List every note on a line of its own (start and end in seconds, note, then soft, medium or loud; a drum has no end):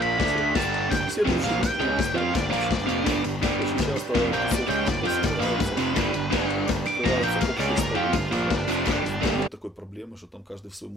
0.00 0.17 A#1 medium
0.00 0.18 A#2 loud
0.00 0.19 F3 loud
0.00 0.19 A#3 loud
0.00 0.12 F4 medium
0.00 0.12 A#4 medium
0.00 0.12 F5 medium
0.00 0.53 B5 medium
0.00 ride medium
0.18 0.52 D2 medium
0.18 0.54 D3 medium
0.18 0.54 A3 medium
0.18 0.49 D4 medium
0.18 0.55 D4 loud
0.18 0.49 A4 medium
0.18 0.49 D5 medium
0.18 kick loud
0.18 snare loud
0.18 ride loud
0.38 ride medium
0.52 0.88 G1 medium
0.52 0.88 G2 loud
0.52 0.89 D3 loud
0.52 0.90 G3 loud
0.52 0.83 D4 medium
0.52 0.84 G4 medium
0.52 0.84 B4 medium
0.52 0.90 A5 medium
0.52 kick loud
0.52 snare loud
0.52 crash loud
0.57 tambourine medium
0.74 ride medium
0.87 1.04 G2 medium
0.87 1.04 D3 medium
0.87 1.19 D4 medium
0.87 1.20 G4 medium
0.87 1.20 B4 medium
0.87 1.08 G5 loud
0.91 1.08 G1 medium
0.91 kick loud
0.91 snare loud
0.91 ride loud
0.91 tambourine medium
1.08 muted overdriven electric guitar stroke medium
1.08 muted picked electric bass stroke soft
1.08 ride medium
1.08 tambourine medium
1.23 1.43 F2 loud
1.23 1.42 C3 loud
1.23 1.42 F3 loud
1.23 1.55 D4 medium
1.23 1.55 G4 medium
1.23 1.56 B4 loud
1.27 1.43 F1 medium
1.27 kick loud
1.27 snare loud
1.27 ride loud
1.43 1.61 A#1 medium
1.43 1.61 A#2 medium
1.43 1.61 F3 loud
1.43 1.61 A#3 loud
1.43 1.62 F5 loud
1.43 ride medium
1.43 tambourine medium
1.60 1.91 D4 medium
1.60 1.92 G4 medium
1.60 1.92 B4 medium
1.60 2.15 G5 loud
1.60 muted overdriven electric guitar stroke medium
1.60 muted picked electric bass stroke soft
1.60 kick loud
1.60 snare loud
1.60 ride loud
1.60 tambourine loud
1.79 1.97 C#2 loud
1.79 1.96 C#3 medium
1.79 1.97 G#3 medium
1.79 1.98 C#4 loud
1.79 ride medium
1.96 2.14 G1 medium
1.96 2.12 G2 medium
1.96 2.12 D3 medium
1.96 2.28 D4 medium
1.96 2.28 G4 medium
1.96 2.29 B4 medium
1.96 kick loud
1.96 snare loud
1.96 ride loud
2.01 tambourine medium
2.14 2.32 F2 loud
2.14 2.33 F3 loud
2.14 2.33 C4 loud
2.14 2.33 F4 loud
2.14 2.34 F5 loud
2.14 ride medium
2.33 2.51 G1 medium
2.33 2.48 G2 medium
2.33 2.48 D3 medium
2.33 2.65 D4 medium
2.33 2.65 G4 medium
2.33 2.65 B4 medium
2.33 2.50 D5 medium
2.33 kick loud
2.33 snare loud
2.33 ride loud
2.33 tambourine loud
2.50 2.69 A#1 loud
2.50 2.68 A#2 medium
2.50 2.69 F3 loud
2.50 2.70 A#3 loud
2.50 3.22 D5 loud
2.50 ride medium
2.50 tambourine medium
2.68 2.87 G1 medium
2.68 2.84 G2 medium
2.68 2.84 D3 medium
2.68 3.00 D4 medium
2.68 3.01 G4 medium
2.68 3.01 B4 medium
2.68 kick loud
2.68 snare loud
2.68 ride loud
2.86 3.05 F1 loud
2.86 3.04 F2 medium
2.86 3.04 C3 loud
2.86 3.04 F3 loud
2.86 ride medium
2.86 tambourine medium
3.03 3.23 G1 loud
3.03 3.22 G2 medium
3.03 3.22 D3 loud
3.03 3.23 G3 loud
3.03 3.35 D4 loud
3.03 3.36 G4 medium
3.03 3.36 B4 loud
3.03 kick loud
3.03 snare loud
3.03 ride loud
3.03 tambourine loud
3.23 3.42 G1 medium
3.23 3.38 G2 medium
3.23 3.39 D3 medium
3.23 ride medium
3.23 tambourine medium
3.41 3.76 G1 medium
3.41 3.76 G2 loud
3.41 3.76 D3 loud
3.41 3.78 G3 loud
3.41 3.72 D4 medium
3.41 3.72 G4 medium
3.41 3.72 B4 medium
3.41 kick loud
3.41 snare loud
3.41 ride loud
3.41 tambourine medium
3.61 ride medium
3.76 3.92 G2 medium
3.76 3.93 D3 medium
3.76 4.08 D4 medium
3.76 4.08 G4 medium
3.76 4.08 B4 loud
3.76 kick loud
3.76 ride loud
3.76 tambourine loud
3.80 3.96 G1 medium
3.80 snare loud
3.96 muted overdriven electric guitar stroke medium
3.96 muted picked electric bass stroke soft
3.96 ride medium
3.96 tambourine medium
4.09 4.43 D4 medium
4.09 4.43 G4 medium
4.09 4.43 B4 loud
4.14 4.32 F1 medium
4.14 4.32 F2 loud
4.14 4.32 C3 loud
4.14 4.31 F3 loud
4.14 kick loud
4.14 snare loud
4.14 ride medium
4.32 4.50 A#1 medium
4.32 4.50 A#2 medium
4.32 4.50 F3 loud
4.32 4.51 A#3 loud
4.32 4.51 G5 loud
4.32 ride medium
4.32 tambourine medium
4.49 4.81 D4 medium
4.49 4.81 G4 medium
4.49 4.81 B4 medium
4.49 4.69 D5 medium
4.49 muted overdriven electric guitar stroke medium
4.49 muted picked electric bass stroke soft
4.49 kick loud
4.49 snare loud
4.49 ride medium
4.49 tambourine loud
4.67 4.86 C#2 medium
4.67 4.85 C#3 medium
4.67 4.86 G#3 loud
4.67 4.87 C#4 loud
4.67 4.87 G5 loud
4.67 ride medium
4.67 tambourine medium
4.82 5.01 G2 medium
4.82 5.01 D3 medium
4.82 5.15 D4 medium
4.82 5.16 G4 medium
4.82 5.16 B4 medium
4.86 5.04 G1 medium
4.86 5.06 D5 loud
4.86 kick loud
4.86 snare loud
4.86 ride medium
4.86 tambourine medium
5.04 5.22 F2 medium
5.04 5.22 F3 medium
5.04 5.23 C4 medium
5.04 5.23 F4 medium
5.04 5.24 G5 loud
5.04 ride medium
5.04 tambourine soft
5.20 5.41 G1 medium
5.20 5.38 G2 medium
5.20 5.38 D3 medium
5.20 5.53 D4 medium
5.20 5.54 G4 medium
5.20 5.54 A4 medium
5.20 kick loud
5.20 snare loud
5.20 ride loud
5.20 tambourine medium
5.25 5.43 D5 loud
5.39 5.59 A#1 medium
5.39 5.58 A#2 medium
5.39 5.59 F3 loud
5.39 5.59 A#3 loud
5.39 6.48 B4 loud
5.39 ride medium
5.39 tambourine medium
5.57 5.74 G2 medium
5.57 5.74 D3 medium
5.57 5.89 D4 medium
5.57 5.89 G4 medium
5.57 5.90 B4 medium
5.57 kick loud
5.57 snare loud
5.57 ride medium
5.57 tambourine soft
5.61 5.77 G1 medium
5.77 5.95 F1 medium
5.77 5.94 F2 medium
5.77 5.95 C3 medium
5.77 5.94 F3 loud
5.77 ride medium
5.77 tambourine medium
5.93 6.14 G1 medium
5.93 6.11 G2 medium
5.93 6.11 D3 medium
5.93 6.13 G3 loud
5.93 6.26 D4 medium
5.93 6.26 G4 medium
5.93 6.26 B4 loud
5.93 kick loud
5.93 snare loud
5.93 ride loud
5.93 tambourine loud
6.12 6.32 G1 medium
6.12 6.28 G2 medium
6.12 6.28 D3 medium
6.12 ride medium
6.12 tambourine medium
6.30 6.67 G1 medium
6.30 6.66 G2 loud
6.30 6.67 D3 loud
6.30 6.68 G3 loud
6.30 6.63 D4 medium
6.30 6.62 G4 medium
6.30 6.63 B4 medium
6.30 kick loud
6.30 snare loud
6.30 tambourine medium
6.30 crash loud
6.50 ride medium
6.67 6.86 G1 medium
6.67 6.83 G2 medium
6.67 6.83 D3 medium
6.67 6.99 D4 medium
6.67 6.99 G4 medium
6.67 6.99 B4 loud
6.67 kick loud
6.67 snare loud
6.67 ride loud
6.67 tambourine medium
6.86 7.04 D6 loud
6.86 muted overdriven electric guitar stroke medium
6.86 muted picked electric bass stroke soft
6.86 ride medium
6.86 tambourine medium
7.04 7.22 F1 medium
7.04 7.22 F2 loud
7.04 7.21 C3 medium
7.04 7.21 F3 loud
7.04 7.36 D4 medium
7.04 7.37 G4 medium
7.04 7.37 B4 medium
7.04 7.23 A#5 loud
7.04 kick loud
7.04 snare loud
7.04 ride loud
7.21 7.40 A#1 medium
7.21 7.40 A#2 medium
7.21 7.41 F3 medium
7.21 7.41 A#3 medium
7.21 7.40 G5 medium
7.21 ride medium
7.21 tambourine medium
7.41 7.72 D4 medium
7.41 7.72 G4 medium
7.41 7.73 B4 medium
7.41 7.59 F5 medium
7.41 muted overdriven electric guitar stroke medium
7.41 muted picked electric bass stroke soft
7.41 kick loud
7.41 snare loud
7.41 ride loud
7.41 tambourine medium
7.57 7.76 C#2 loud
7.57 7.76 C#3 medium
7.57 7.78 G#3 loud
7.57 7.78 C#4 loud
7.57 7.76 D5 loud
7.57 ride medium
7.57 tambourine medium
7.76 7.95 G1 medium
7.76 7.92 G2 medium
7.76 7.92 D3 medium
7.76 8.08 D4 medium
7.76 8.08 G4 medium
7.76 7.95 A#4 loud
7.76 8.09 D5 medium
7.76 kick loud
7.76 snare loud
7.76 ride loud
7.76 tambourine medium
7.95 8.13 F2 medium
7.95 8.13 F3 medium
7.95 8.14 C4 medium
7.95 8.14 F4 loud
7.95 8.14 G4 medium
7.95 ride medium
8.11 8.31 G1 medium
8.11 8.28 G2 medium
8.11 8.28 D3 medium
8.11 8.43 D4 medium
8.11 8.32 F4 loud
8.11 8.44 G4 medium
8.11 8.44 B4 medium
8.11 kick loud
8.11 snare loud
8.11 ride loud
8.11 tambourine medium
8.31 8.49 A#1 medium
8.31 8.49 A#2 medium
8.31 8.50 F3 loud
8.31 8.51 A#3 loud
8.31 8.49 D4 medium
8.31 ride medium
8.31 tambourine medium
8.47 8.64 G2 medium
8.47 8.65 D3 medium
8.47 8.79 D4 medium
8.47 9.21 D4 loud
8.47 8.79 G4 medium
8.47 8.79 B4 medium
8.47 kick loud
8.51 8.68 G1 medium
8.51 snare loud
8.51 ride medium
8.68 8.86 F1 medium
8.68 8.84 F2 medium
8.68 8.85 C3 medium
8.68 8.85 F3 loud
8.68 ride medium
8.68 tambourine medium
8.84 9.04 G1 loud
8.84 9.02 G2 medium
8.84 9.03 D3 loud
8.84 9.04 G3 loud
8.84 9.16 D4 medium
8.84 9.16 G4 medium
8.84 9.16 B4 medium
8.84 kick loud
8.84 ride loud
8.84 tambourine medium
8.88 snare loud
9.04 9.22 G1 medium
9.04 9.19 G2 medium
9.04 9.19 D3 medium
9.04 ride medium
9.20 9.48 G1 loud
9.20 9.48 G2 loud
9.20 9.48 D3 loud
9.20 9.48 G3 loud
9.20 9.48 D4 medium
9.20 9.48 G4 medium
9.20 9.48 A4 medium
9.20 kick loud
9.20 tambourine medium
9.25 snare loud
9.25 ride loud
9.42 ride medium